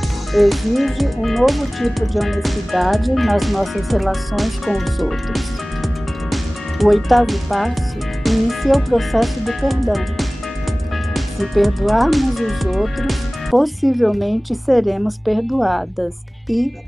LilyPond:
<<
  \new Staff \with { instrumentName = "Clean electric guitar" } { \time 4/4 \key gis \minor \tempo 4 = 124 <gis, b dis' gis' gis''>8 <gis, b dis' gis' dis''>4 <gis, b dis' gis' dis''>4 <gis, b dis' gis' dis''>4 <gis, b dis' gis' fis''>8~ | <gis, b dis' gis' fis''>8 <gis, b dis' gis' dis''>4 <gis, b dis' gis' dis''>4 <gis, b dis' gis' dis''>4 <ais cis' fis' dis''>8~ | <ais cis' fis' dis''>8 <ais cis' fis' cis''>4 <ais cis' fis' cis''>4 <ais cis' fis' cis''>4 <dis ais dis' fis' dis''>8~ | <dis ais dis' fis' dis''>8 <dis ais dis' fis' cis''>4 <dis ais dis' fis' cis''>4 <dis ais dis' fis' cis''>4 <gis, b dis' gis' fis''>8~ |
<gis, b dis' gis' fis''>8 <gis, b dis' gis' dis''>4 <gis, b dis' gis' dis''>4 <gis, b dis' gis' dis''>4 <gis, b dis' gis' fis''>8~ | <gis, b dis' gis' fis''>8 <gis, b dis' gis' dis''>4 <gis, b dis' gis' dis''>4 <gis, b dis' gis' dis''>4 <ais cis' fis' dis''>8~ | <ais cis' fis' dis''>8 <ais cis' fis' cis''>4 <ais cis' fis' cis''>4 <ais cis' fis' cis''>4 <dis ais dis' fis' dis''>8 | }
  \new Staff \with { instrumentName = "Analog synth bass" } { \clef bass \time 4/4 \key gis \minor gis,,16 gis,,16 gis,,16 gis,,16 gis,,16 gis,,16 r16 gis,,16 gis,,16 gis,,16 gis,,16 fis,,16 gis,,16 gis,,16 r16 gis,,16 | dis,16 dis,16 dis,16 dis,16 gis,,16 gis,,16 r16 gis,,16 dis,16 dis,16 dis,16 dis,16 gis,,16 gis,,16 r16 gis,,16 | fis,,16 fis,,16 fis,,16 fis,,16 fis,,16 fis,,16 r16 fis,,16 fis,,16 fis,,16 fis,,16 e,,16 fis,,16 fis,,16 r16 fis,,16 | dis,16 ais,,16 ais,,16 ais,,16 dis,16 dis,16 r16 dis,16 ais,,16 ais,,16 ais,,16 ais,,16 dis,16 dis,16 r16 dis,16 |
gis,,16 gis,,16 gis,,16 gis,,16 gis,,16 gis,,16 r16 gis,,16 gis,,16 gis,,16 gis,,16 fis,,16 gis,,16 gis,,16 r16 gis,,16 | dis,16 dis,16 dis,16 dis,16 gis,,16 gis,,16 r16 gis,,16 dis,16 dis,16 dis,16 dis,16 gis,,16 gis,,16 r16 gis,,16 | fis,,16 fis,,16 fis,,16 fis,,16 fis,,16 fis,,16 r16 fis,,16 fis,,16 fis,,16 fis,,16 e,,16 fis,,16 fis,,16 r16 fis,,16 | }
  \new DrumStaff \with { instrumentName = "Drums" } \drummode { \time 4/4 <cymc hh bd>16 hh16 hh16 hh16 <hh bd sn>16 hh16 hh16 hh16 <hh bd>16 hh8 hh16 <hh bd sn>16 hh16 hh16 hh16 | <hh bd>16 hh16 <hh bd>16 hh16 <hh bd sn>16 hh16 hh16 hh16 <hh bd>16 hh8 hh16 <hh bd sn>16 hh16 hh16 hh16 | <hh bd>16 hh16 hh16 hh16 <hh bd sn>16 hh16 hh16 hh16 <hh bd>16 hh8 hh16 <hh bd sn>16 hh16 hh16 hh16 | <hh bd>16 hh16 <hh bd>16 hh16 <hh bd sn>16 hh16 hh16 hh16 <hh bd>16 hh16 hh16 hh16 <hh bd sn>16 hh16 hh16 hh16 |
<hh bd>16 hh16 hh16 hh16 <hh bd sn>16 hh16 hh16 hh16 <hh bd>16 hh8 hh16 <hh bd sn>16 hh16 hh16 hh16 | <hh bd>16 hh16 <hh bd>16 hh16 <hh bd sn>16 hh16 hh16 hh16 <hh bd>16 hh8 hh16 <hh bd sn>16 hh16 hh16 hh16 | <hh bd>16 hh16 hh16 hh16 <hh bd sn>16 hh16 hh16 hh16 <hh bd>16 hh8 hh16 <hh bd sn>16 hh16 hh16 hh16 | }
>>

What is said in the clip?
Exige um novo tipo de honestidade nas nossas relações com os outros. O oitavo passo inicia o processo do perdão se perdoarmos os outros, possivelmente seremos perdoadas e,